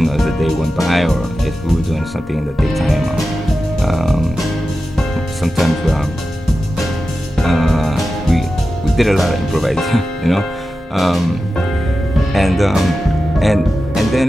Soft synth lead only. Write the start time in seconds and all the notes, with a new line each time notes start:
2.60 C5
2.90 D#5
3.20 F5
3.50 D#5
7.98 G#5
8.28 F#5
8.58 F5
9.17 F5
11.87 C#5
12.47 F5
13.36 D#5
13.66 C#5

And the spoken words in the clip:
know as the day went by, or if we were doing something in the daytime. Um, sometimes um, uh, we we did a lot of improvising, you know, um, and um, and and then